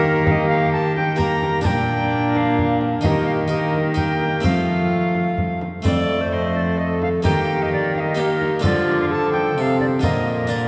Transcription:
Already playing: D#3 A#3 G4 A#4
0.04 frame drum
0.25 A#3 G4 F5, frame drum
0.31 D#5
0.49 F5
0.73 A5
0.96 G5, frame drum
1.16 A#3 G4 A#4 A#5, frame drum
1.42 frame drum
1.61 A#2 A#3 D4 A#4 A5, frame drum
1.66 G5
2.32 G5, frame drum
2.37 F5
2.59 frame drum
2.81 frame drum
3.01 D#3 A#3 D#4 G4 A#4 F5, frame drum
3.06 D#5
3.26 F5
3.48 A#3 D#4 G4 A#4 D#5
3.74 frame drum
3.94 A#3 D#4 G4 A#4 G5, frame drum
4.21 frame drum
4.41 F3 A3 C4 F4 A4 F5, frame drum
4.45 A3
5.15 frame drum
5.38 frame drum
5.61 frame drum
5.82 F2 A3 C4 F4 A4 D5, frame drum
6.21 C5
6.33 C5 D#5
6.56 D5, frame drum
6.77 A4 D#5
7.02 F5, frame drum
7.22 D#3 A#3 D#4 G4 G5, frame drum
7.62 D#5
7.73 D5
7.95 F5, frame drum
8.00 D#5
8.15 A#3 D#4 G4
8.20 A#4
8.41 frame drum
8.59 D3 F3 D4 F4 A4
8.64 D3 F4 D5, frame drum
9.01 F5
9.10 F3 A4 A5
9.32 G5, frame drum
9.56 C3 F3 G5
9.61 F5
9.80 D5, frame drum
10.00 A#2 D3 F3 F4 A#4 D#5, frame drum
10.04 A#2 A#4
10.47 D3 D4 F4 A#4 D5

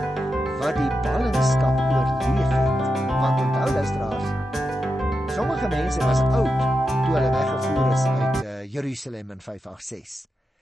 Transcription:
Already playing: G1 G2 D3 B3 E4 G4
0.03 B4
0.16 G2
0.32 D2 C5
0.46 A4
0.62 D3, shaker
0.75 B1 G4
0.91 B4
1.05 D3, shaker
1.20 D5
1.33 C2 C3 C4, shaker
1.49 E4
1.65 G5
1.78 C2 E4
1.90 C4
2.20 C2 G3 F5, shaker
2.36 E4
2.51 C3 G5
2.66 G2 F4
2.79 D4
2.95 G3, shaker
3.08 C3 C4 A5
3.24 E4
3.37 G3, shaker
3.53 G4
3.66 G1 G2 G4 G5, shaker
3.83 B4, shaker
4.11 G1 B3
4.23 G4, shaker
4.53 G1 D3, shaker
4.69 B4, shaker
4.83 G2
4.99 D2 C5
5.12 A4
5.28 D3, shaker
5.42 B1 G4
5.57 B4
5.71 D3, shaker
5.87 D5
6.00 C2 C3 C4, shaker
6.16 E4
6.30 G5
6.45 E4
6.59 C4
6.86 C2 G3 A5, shaker
7.03 E4
7.11 G5 A5
7.17 C3
7.33 G2 F4
7.47 D4
7.62 G3, shaker
7.74 C3 C4 E5
7.81 E5
7.90 E4 E5
7.98 E5
8.04 G3 E5, shaker
8.13 E5
8.20 G4 E5
8.34 G1 G2 G4, shaker

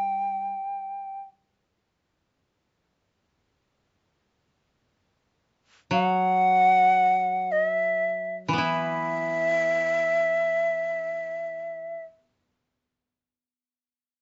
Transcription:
Already playing: G3 G5
5.91 F#3 F#5
7.52 D#5
7.67 E5
8.48 E3
8.53 B3
8.58 E4 E5

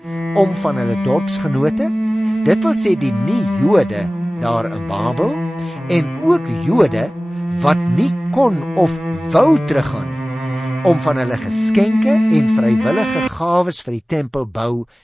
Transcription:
0.02 E3
0.52 G3
1.54 A3
2.98 G3
3.93 F3
4.37 E3
5.77 C3
6.21 E3
7.10 F3
8.49 E3
9.38 D3
9.81 C3
11.43 A3
12.82 C4

